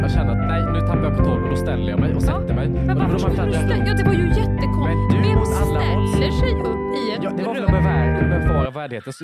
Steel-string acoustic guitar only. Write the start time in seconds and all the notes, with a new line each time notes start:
Already playing: G3 D4 G4 B4
0.13 D4 G4 B4
0.39 G3 D4 G4 B4
0.66 D4 G4 B4
0.93 G3 D4 G4 B4
1.18 F3 A3 C4 F4 C5
1.96 A3 C4 F4 C5
2.23 C4 F4 C5
2.49 A3 C4 F4 C5
2.74 C4 F4 C5
3.00 A3 C4 F4 C5
3.27 G3 D4 G4 B4
4.04 G3 D4 G4 B4
4.31 D4 G4 B4
4.57 G3 D4 G4 B4
4.83 D4 G4 B4
5.08 G3 D4 G4 B4
5.60 G3 D4 G4 B4
6.12 G3 D4 G4 B4
6.38 D4 G4 B4
6.64 G3 D4 G4 B4
6.90 D4 G4 B4
7.16 G3 D4 G4 B4
7.68 D#3 G3 D#4 G4 A#4
7.93 D#4 G4 A#4
8.44 D#4 G4 A#4